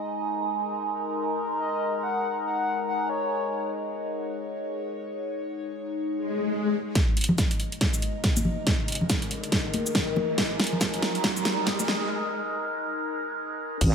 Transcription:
Already playing: G#3 D#4
0.10 A#4
1.60 D#5
2.02 F#5
2.45 F#5
2.88 F#5
3.10 C#5
3.53 C#5
6.10 swell
6.95 G#3 D#4 A#4, kick, snare, closed hi-hat, riser
7.17 closed hi-hat
7.21 closed hi-hat
7.24 closed hi-hat
7.29 low conga
7.38 kick, snare, closed hi-hat, shaker
7.51 closed hi-hat
7.60 closed hi-hat
7.72 closed hi-hat
7.81 kick, snare, closed hi-hat
7.94 shaker
8.02 closed hi-hat
8.24 kick, snare, closed hi-hat
8.36 high conga, shaker
8.45 low conga
8.67 kick, snare, closed hi-hat
8.88 closed hi-hat
8.92 closed hi-hat
8.95 closed hi-hat
9.01 low conga
9.10 kick, snare, closed hi-hat, shaker
9.22 closed hi-hat
9.31 closed hi-hat
9.44 closed hi-hat
9.52 kick, snare, closed hi-hat
9.74 closed hi-hat, high conga
9.86 shaker
9.95 kick, snare, closed hi-hat
10.16 high conga, low conga
10.38 kick, snare, closed hi-hat
10.60 snare, closed hi-hat
10.64 closed hi-hat
10.67 closed hi-hat
10.72 low conga
10.81 kick, snare, closed hi-hat, shaker
10.94 closed hi-hat
11.02 snare, closed hi-hat
11.15 closed hi-hat
11.24 kick, snare, closed hi-hat
11.37 shaker
11.45 snare, closed hi-hat
11.67 kick, snare, closed hi-hat
11.79 high conga, shaker
11.87 snare, low conga
13.81 G#1 G#3 D#4 A#4, kick, closed hi-hat, crash

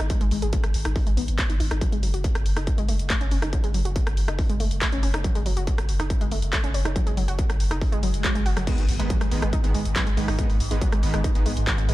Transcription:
0.10 G#3, kick, closed hi-hat
0.21 G#1 G#3, closed hi-hat
0.31 G#1 G#3, open hi-hat
0.42 G#1 G#4, closed hi-hat
0.53 kick, closed hi-hat
0.64 G#1, cross-stick, closed hi-hat
0.74 G#1, open hi-hat
0.85 G#1 D#4, cross-stick, closed hi-hat
0.96 kick, open hi-hat
1.07 G#1 G#3, closed hi-hat
1.17 G#1 B3, open hi-hat
1.28 G#1, closed hi-hat
1.39 B3, kick, clap, closed hi-hat
1.49 G#1 D#4, closed hi-hat
1.60 G#1 D#4, open hi-hat
1.71 G#1 D#4, cross-stick, closed hi-hat
1.81 F#3, kick, closed hi-hat
1.92 F#1 G#3, closed hi-hat
2.03 F#1 F#3, open hi-hat
2.14 F#1 F#4, closed hi-hat
2.24 kick, closed hi-hat
2.35 F#1, cross-stick, closed hi-hat
2.46 F#1, open hi-hat
2.57 F#1 D#4, cross-stick, closed hi-hat
2.67 kick, closed hi-hat
2.78 F#1 G#3, closed hi-hat
2.89 F#1 A3, open hi-hat
2.99 F#1, closed hi-hat
3.10 A3, kick, clap, closed hi-hat
3.21 F#1 C#4, closed hi-hat
3.31 F#1 C#4, open hi-hat
3.42 F#1 D#4, cross-stick, closed hi-hat
3.53 F#3, kick, closed hi-hat
3.64 F#1 G#3, closed hi-hat
3.74 F#1 F#3, open hi-hat
3.85 F#1 F#4, closed hi-hat
3.96 kick, closed hi-hat
4.07 F#1, cross-stick, closed hi-hat
4.17 F#1, open hi-hat
4.28 F#1 D#4, cross-stick, closed hi-hat
4.39 kick, open hi-hat
4.50 F#1 G#3, closed hi-hat
4.60 F#1 A3, open hi-hat
4.71 F#1, closed hi-hat
4.82 A3, kick, clap, closed hi-hat
4.92 F#1 C#4, closed hi-hat
5.03 F#1 C#4, open hi-hat
5.14 F#1 D#4, cross-stick, closed hi-hat
5.24 F#3, kick, closed hi-hat
5.35 F#1 G#3, closed hi-hat
5.46 F#1 F#3, open hi-hat
5.57 F#1 F#4, closed hi-hat
5.67 kick, closed hi-hat
5.78 F#1, cross-stick, closed hi-hat
5.88 F#1, open hi-hat
6.00 F#1 D#4, cross-stick, closed hi-hat
6.10 kick, closed hi-hat
6.21 F#1 G#3, closed hi-hat
6.31 F#1 A3, open hi-hat
6.42 F#1, closed hi-hat
6.53 A3, kick, clap, closed hi-hat
6.64 F#1 C#4, closed hi-hat
6.74 F#1 C#4, open hi-hat
6.85 F#1 D#4, cross-stick, closed hi-hat
6.96 F#3, kick, closed hi-hat
7.07 F#1 G#3, closed hi-hat
7.17 F#1 F#3, open hi-hat
7.28 F#1 F#4, closed hi-hat
7.39 kick, closed hi-hat
7.50 F#1, cross-stick, closed hi-hat
7.60 F#1, open hi-hat
7.71 F#1 D#4, cross-stick, closed hi-hat
7.81 kick, open hi-hat, swell
7.92 F#1 G#3, closed hi-hat
8.03 F#1 F#3, open hi-hat
8.14 F#1, closed hi-hat
8.24 F#3, kick, clap, closed hi-hat
8.35 F#1 G#3, closed hi-hat
8.46 F#1 F#4, open hi-hat
8.57 F#1 F#3, cross-stick, closed hi-hat
8.67 G#2 D#3 G#3 B3, kick, closed hi-hat, crash, impact
8.78 G#1, closed hi-hat
8.89 G#1, open hi-hat
8.99 G#1 D#3 G#3 B3, closed hi-hat
9.10 F#3, kick, closed hi-hat
9.21 G#1 G#3, cross-stick, closed hi-hat
9.31 G#1 D#3 G#3 B3, open hi-hat
9.42 G#1 G#3, cross-stick, closed hi-hat
9.53 D#4, kick, closed hi-hat
9.64 G#1 D#3 G#3 B3, closed hi-hat
9.74 G#1 G#3, open hi-hat
9.85 G#1, closed hi-hat
9.96 D#3 F#3 G#3 B3, kick, clap, closed hi-hat
10.07 G#1 G#3, closed hi-hat
10.17 G#1 D#3 G#3 B3, open hi-hat
10.28 G#1 D#4, cross-stick, open hi-hat
10.39 D#3 G#3 B3, kick, closed hi-hat
10.49 G#1, open hi-hat
10.60 G#1, open hi-hat
10.71 G#1 D#3 G#3 B3, closed hi-hat
10.81 F#3, kick, closed hi-hat
10.92 G#1 G#3, cross-stick, closed hi-hat
11.03 G#1 D#3 G#3 B3, open hi-hat
11.14 G#1 G#3, cross-stick, closed hi-hat
11.24 D#4, kick, closed hi-hat
11.35 G#1 D#3 G#3 B3, closed hi-hat
11.46 G#1 G#3, open hi-hat
11.56 G#1, closed hi-hat
11.67 D#3 F#3 G#3 B3, kick, clap, closed hi-hat
11.78 G#1 G#3, closed hi-hat
11.89 G#1 D#3 G#3 B3, open hi-hat

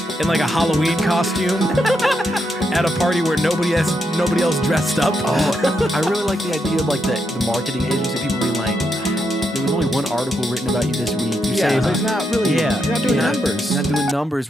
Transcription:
Already playing: A3 E4 F#4 G#4 B4 C#5
0.09 tambourine, high bongo
0.23 closed hi-hat, tambourine, high conga
0.34 F#3 A3 E4 G#4, tambourine
0.48 closed hi-hat, tambourine, high bongo
0.58 F#3 A3 E4 G#4 D#5, tambourine, high conga
0.73 closed hi-hat, tambourine, high bongo, low conga
0.85 tambourine
0.98 F#3 A3 E4 G#4, closed hi-hat, tambourine, high conga
1.09 tambourine, high bongo
1.24 closed hi-hat, tambourine
1.35 tambourine, high bongo, high conga
1.49 closed hi-hat, tambourine
1.59 F#3 A3 E4 G#4, tambourine
1.74 tambourine, high bongo, high conga, low conga
1.86 tambourine
1.99 closed hi-hat, tambourine, high bongo
2.11 tambourine
2.25 closed hi-hat, tambourine, high conga
2.36 G#3 B3 D#4, tambourine, high bongo
2.50 closed hi-hat, tambourine
2.60 F#3 B3 G#4, tambourine, high bongo, high conga
2.75 closed hi-hat, tambourine, low conga
2.87 tambourine
3.00 F#3 B3 G#4, closed hi-hat, tambourine, high bongo, high conga
3.12 tambourine
3.25 closed hi-hat, tambourine, high bongo
3.37 tambourine, high conga
3.51 closed hi-hat, tambourine
3.56 D#5
3.62 tambourine, high bongo
3.76 tambourine, high conga, low conga
3.87 F#3 B3 G#4, tambourine, high bongo
4.01 closed hi-hat, tambourine
4.13 tambourine
4.26 closed hi-hat, tambourine, high bongo, high conga
4.37 F#3 B3 G#4, tambourine
4.52 closed hi-hat, tambourine, high bongo
4.62 F#3 B3 G#4, tambourine, high conga
4.77 closed hi-hat, tambourine, low conga
4.88 tambourine, high bongo
5.01 F#3 B3 G#4, closed hi-hat, tambourine, high conga
5.13 tambourine, high bongo
5.27 closed hi-hat, tambourine
5.39 tambourine, high conga
5.52 closed hi-hat, tambourine, high bongo
5.63 F#3 B3 G#4, tambourine
5.78 tambourine, high bongo, high conga, low conga
5.89 tambourine
6.03 closed hi-hat, tambourine
6.14 tambourine, high bongo
6.28 closed hi-hat, tambourine, high conga
6.40 tambourine, high bongo
6.53 closed hi-hat, tambourine
6.64 F#3 A3 E4 G#4 C#5, tambourine, high bongo, high conga
6.79 closed hi-hat, tambourine, low conga
6.90 tambourine, high bongo
7.03 F#3 A3 E4 G#4, closed hi-hat, tambourine, high conga
7.16 tambourine
7.29 closed hi-hat, tambourine, high bongo
7.40 tambourine, high conga
7.47 E5
7.54 closed hi-hat, tambourine, high bongo
7.66 tambourine
7.79 tambourine, high conga, low conga
7.90 F#3 A3 E4 G#4, tambourine, high bongo
8.04 closed hi-hat, tambourine
8.16 tambourine, high bongo
8.29 closed hi-hat, tambourine, high conga
8.40 F#3 A3 E4 G#4, tambourine
8.55 closed hi-hat, tambourine, high bongo
8.66 F#3 A3 E4 G#4, tambourine, high conga
8.80 closed hi-hat, tambourine, high bongo, low conga
8.92 tambourine
9.04 F#3 A3 E4 G#4, closed hi-hat, tambourine, high conga
9.17 tambourine, high bongo
9.30 closed hi-hat, tambourine
9.42 tambourine, high bongo, high conga
9.56 closed hi-hat, tambourine
9.66 F#3 A3 E4 G#4, tambourine
9.80 tambourine, high bongo, high conga, low conga
9.93 tambourine
10.06 closed hi-hat, tambourine, high bongo
10.18 tambourine
10.31 closed hi-hat, tambourine, high conga
10.42 G#3 B3 D#4 G#4 D#5, tambourine, high bongo
10.57 closed hi-hat, tambourine
10.67 F#3 B3 G#4, tambourine, high bongo, high conga
10.82 closed hi-hat, tambourine, low conga
10.94 tambourine
11.07 F#3 B3 G#4, closed hi-hat, tambourine, high bongo, high conga
11.19 tambourine
11.32 closed hi-hat, tambourine, high bongo
11.43 tambourine, high conga
11.57 closed hi-hat, tambourine
11.69 D#5, tambourine, high bongo
11.82 tambourine, high conga, low conga
11.93 F#3 B3 G#4, tambourine, high bongo
12.08 closed hi-hat, tambourine
12.20 tambourine
12.33 closed hi-hat, tambourine, high bongo, high conga
12.44 F#3 B3 G#4 C#5, tambourine
12.58 closed hi-hat, tambourine, high bongo
12.69 F#3 B3 G#4, tambourine, high conga
12.83 closed hi-hat, tambourine, low conga
12.95 tambourine, high bongo
13.08 F#3 B3 G#4, closed hi-hat, tambourine, high conga
13.20 tambourine, high bongo
13.34 closed hi-hat, tambourine
13.45 tambourine, high conga
13.58 closed hi-hat, tambourine, high bongo
13.69 F#3 B3 G#4, tambourine
13.84 closed hi-hat, tambourine, high bongo, high conga, low conga
13.94 G#5, tambourine
14.08 F#5

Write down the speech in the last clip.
in like a Halloween costume at a party where nobody has nobody else dressed up. Oh, I really like the idea of like the the marketing agency people being like, "Ah, there was only one article written about you this week. You yeah, say so he's not really. Yeah. he's not doing you're not- numbers. You're not doing numbers.